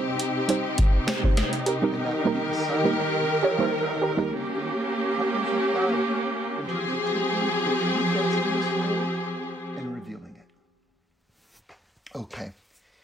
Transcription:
Already playing: C3 C4 D#4 G4
0.20 closed hi-hat
0.48 G3 C4 D#4 G4 C5, closed hi-hat
0.78 kick, closed hi-hat
1.07 G4 C5, snare, closed hi-hat
1.23 G3 C4 D#4 G4 C5, kick
1.37 cross-stick, snare, closed hi-hat
1.53 closed hi-hat
1.66 G4 A#4, closed hi-hat
1.82 G3 C4 D#4 G4 A#4
1.96 D#3 G4 A#4
2.25 G3 A#3 D#4 G4 A#4
2.84 G3 A#3 D#4 G4 A#4
3.43 G4 C#5
3.58 G3 A#3 D#4 G4 C5
4.02 G4 A#4
4.17 G3 A#3 D#4 G4 A#4
4.32 A#3 C#4 G4
6.67 F3 C4 G4 G#4

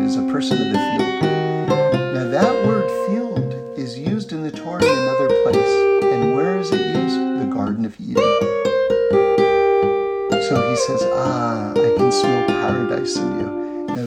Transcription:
Already playing: D3 C4 F#4
0.51 D3 F#4
0.74 D4
0.99 F#4
1.21 D#3 F#4
1.68 D3 C5
1.92 C3 F4
2.41 A#3 C5
2.64 C3
3.36 C3
4.06 C3
4.54 D#4
4.80 G2 C5
5.29 A#4
5.50 G2 G4
6.02 G4
6.22 D3
6.72 F#4
6.95 D3 C4
7.67 G2
8.15 A#4 D5
8.41 G2 C#5
8.65 C5
8.90 A#4
9.10 G2 G4
9.38 G4
9.82 G2
10.30 A#4 F5
10.55 G2 D5
10.80 C5
11.01 F4
11.25 G2 D4
11.76 A#4
11.96 G2 G4
12.23 F4
12.48 F4
12.68 G2
13.15 D4
13.40 G2
13.88 D4

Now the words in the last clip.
is a person of the field. Now, that word field is used in the Torah in another place. And where is it used? The Garden of Eden. So he says, Ah, I can smell paradise in you. Now,